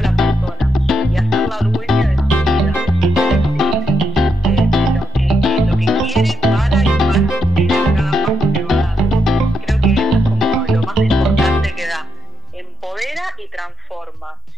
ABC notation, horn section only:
X:1
M:4/4
L:1/16
Q:1/4=106
K:Dm
V:1 name="Horn section"
z16 | [A,CGc] z2 [A,CGc] z2 [A,CGc]2 z8 | z16 | [A,CGc] z2 [A,CGc] z2 [A,CGc]2 z8 |
z16 | [A,CGc]2 z12 z2 |]